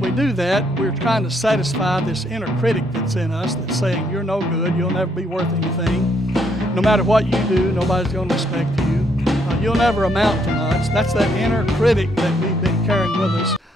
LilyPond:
<<
  \new Staff \with { instrumentName = "Lead electric guitar" } { \time 4/4 \key d \major \tempo 4 = 124 r1 | r1 | r1 | r1 |
r1 | r1 | r2 r8 d''8 e''4 | }
  \new Staff \with { instrumentName = "Electric slide guitar" } { \time 4/4 \key d \major r1 | r1 | r1 | r1 |
r1 | d''4. f''8 f''8 c''8 fis'4~ | fis'4 r2. | }
  \new Staff \with { instrumentName = "Overdriven electric guitar" } { \clef bass \time 4/4 \key d \major <e, b,>4 <e, cis>8 <e, cis>8 <e, b,>4 <e, cis>8 <e, cis>8 | <d, a,>4 <d, b,>8 <d, b,>8 <d, a,>4 <d, b,>8 <d, b,>8 | <g, d>4 <g, e>8 <g, e>8 <g, d>4 <g, e>8 <g, e>8 | <b, fis>4 <b, gis>8 <b, gis>8 <b, fis>4 <b, gis>8 <e, b,>8 |
<e, b,>4 <e, cis>8 <e, cis>8 <e, b,>4 <e, cis>8 <e, cis>8 | <d, a,>4 <d, b,>8 <d, b,>8 <d, a,>4 <d, b,>8 <d, b,>8 | <g, d>4 <g, e>8 <g, e>8 <a, e>4 <a, fis>8 <a, fis>8 | }
  \new Staff \with { instrumentName = "Overdriven electric guitar" } { \clef bass \time 4/4 \key d \major <e, b,>4 <e, cis>8 <e, cis>8 <e, b,>4 <e, cis>8 <e, cis>8 | <d, a,>4 <d, b,>8 <d, b,>8 <d, a,>4 <d, b,>8 <d, b,>8 | <g, d>4 <g, e>8 <g, e>8 <g, d>4 <g, e>8 <g, e>8 | <b, fis>4 <b, gis>8 <b, gis>8 <b, fis>4 <b, gis>8 <e, b,>8 |
<e, b,>4 <e, cis>8 <e, cis>8 <e, b,>4 <e, cis>8 <e, cis>8 | <d, a,>4 <d, b,>8 <d, b,>8 <d, a,>4 <d, b,>8 <d, b,>8 | <g, d>4 <g, e>8 <g, e>8 <a, e>4 <a, fis>8 <a, fis>8 | }
  \new Staff \with { instrumentName = "Fingered electric bass" } { \clef bass \time 4/4 \key d \major r1 | r1 | r1 | b,,2 b,,4. e,,8~ |
e,,8 e,,8 r4 cis,4. e,,8 | d,,2 d,,4. fis,,8 | g,,8 g,,8 r4 a,,4 r4 | }
  \new DrumStaff \with { instrumentName = "Drums" } \drummode { \time 4/4 r4 r4 r4 r4 | r4 r4 r4 r4 | r4 r4 r4 r4 | <hho bd>4 <hho sn>4 <hho bd>4 <hho sn>8 bd8 |
hho8 bd8 <hho sn>4 <hho bd>4 <hho sn>8 bd8 | <hho bd>4 <hho sn>4 <hho bd>4 <hho sn>8 bd8 | <hho bd>8 bd8 <hho sn>4 <hho bd>4 r4 | }
>>